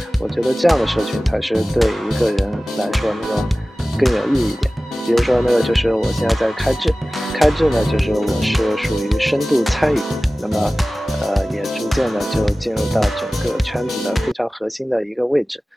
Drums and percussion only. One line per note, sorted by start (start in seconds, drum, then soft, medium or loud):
0.01 closed hi-hat medium
0.14 kick loud
0.14 closed hi-hat medium
0.29 high conga medium
0.43 open hi-hat loud
0.57 closed hi-hat medium
0.70 kick loud
0.70 clap loud
0.70 closed hi-hat medium
0.70 high conga medium
0.99 open hi-hat loud
1.13 closed hi-hat medium
1.13 high conga medium
1.26 kick loud
1.26 closed hi-hat medium
1.55 open hi-hat loud
1.55 low conga medium
1.69 closed hi-hat medium
1.69 high conga medium
1.82 kick loud
1.82 clap loud
1.82 closed hi-hat medium
2.10 open hi-hat loud
2.10 high conga medium
2.25 closed hi-hat medium
2.39 kick loud
2.39 closed hi-hat medium
2.53 high conga medium
2.67 open hi-hat loud
2.81 closed hi-hat medium
2.94 kick loud
2.94 clap loud
2.94 closed hi-hat medium
2.94 high conga medium
3.22 open hi-hat medium
3.37 closed hi-hat medium
3.37 high conga loud
3.51 kick loud
3.51 closed hi-hat medium
3.79 open hi-hat loud
3.79 low conga medium
3.93 closed hi-hat medium
3.93 high conga medium
4.07 kick loud
4.07 clap loud
4.07 closed hi-hat medium
4.35 open hi-hat loud
4.35 high conga medium
4.50 closed hi-hat medium
4.63 kick loud
4.63 closed hi-hat medium
4.77 high conga medium
4.91 open hi-hat loud
5.05 closed hi-hat medium
5.18 kick loud
5.18 clap loud
5.18 closed hi-hat medium
5.18 high conga medium
5.48 open hi-hat loud
5.62 closed hi-hat medium
5.62 high conga medium
5.75 kick loud
5.75 closed hi-hat medium
6.03 open hi-hat loud
6.03 low conga medium
6.17 closed hi-hat medium
6.17 high conga medium
6.30 kick loud
6.30 clap loud
6.30 closed hi-hat medium
6.59 open hi-hat loud
6.72 closed hi-hat medium
6.87 kick loud
6.87 closed hi-hat medium
7.01 high conga medium
7.14 clap medium
7.14 open hi-hat loud
7.30 closed hi-hat medium
7.42 kick loud
7.42 clap loud
7.42 closed hi-hat medium
7.42 high conga medium
7.72 open hi-hat loud
7.84 closed hi-hat medium
7.84 high conga medium
7.99 kick loud
7.99 closed hi-hat medium
7.99 shaker medium
8.14 shaker soft
8.27 open hi-hat loud
8.27 low conga medium
8.27 shaker medium
8.42 closed hi-hat medium
8.42 high conga medium
8.42 shaker soft
8.55 kick loud
8.55 clap loud
8.55 closed hi-hat medium
8.55 shaker medium
8.70 shaker soft
8.83 open hi-hat loud
8.83 high conga medium
8.83 shaker medium
8.97 closed hi-hat medium
8.97 shaker soft
9.11 kick loud
9.11 closed hi-hat medium
9.11 shaker medium
9.26 high conga medium
9.26 shaker soft
9.40 open hi-hat loud
9.40 shaker medium
9.54 closed hi-hat medium
9.54 shaker medium
9.67 kick loud
9.67 clap loud
9.67 closed hi-hat medium
9.67 high conga medium
9.67 shaker medium
9.83 shaker soft
9.96 open hi-hat medium
9.96 shaker medium
10.10 closed hi-hat medium
10.10 high conga medium
10.10 shaker medium
10.24 kick loud
10.24 closed hi-hat medium
10.24 shaker medium
10.38 shaker soft
10.51 open hi-hat loud
10.51 low conga medium
10.51 shaker medium
10.66 closed hi-hat medium
10.66 high conga medium
10.66 shaker medium
10.80 kick loud
10.80 clap loud
10.80 closed hi-hat medium
10.80 shaker medium
10.94 shaker soft
11.08 open hi-hat loud
11.08 shaker medium
11.23 closed hi-hat medium
11.23 shaker medium
11.36 kick loud
11.36 closed hi-hat medium
11.36 shaker medium
11.50 high conga medium
11.50 shaker soft
11.64 open hi-hat loud
11.64 shaker medium
11.79 closed hi-hat medium
11.79 shaker medium
11.92 kick loud
11.92 clap loud
11.92 closed hi-hat medium
11.92 high conga medium
11.92 shaker medium
12.07 shaker soft
12.20 open hi-hat loud
12.20 shaker medium
12.33 closed hi-hat medium
12.33 high conga medium
12.33 shaker medium
12.48 kick loud
12.48 closed hi-hat medium
12.48 shaker medium
12.63 shaker soft
12.76 open hi-hat loud
12.76 low conga medium
12.76 shaker medium
12.91 closed hi-hat medium
12.91 high conga medium
12.91 shaker medium
13.03 kick loud
13.03 clap loud
13.03 closed hi-hat medium
13.03 shaker medium
13.19 shaker soft
13.32 open hi-hat loud
13.32 high conga medium
13.32 shaker medium
13.47 closed hi-hat medium
13.47 shaker soft
13.60 kick loud
13.60 closed hi-hat medium
13.60 shaker medium
13.74 high conga medium
13.74 shaker soft
13.89 open hi-hat loud
13.89 shaker medium
14.04 closed hi-hat medium
14.04 shaker medium
14.16 kick loud
14.16 clap loud
14.16 closed hi-hat medium
14.16 high conga medium
14.16 shaker medium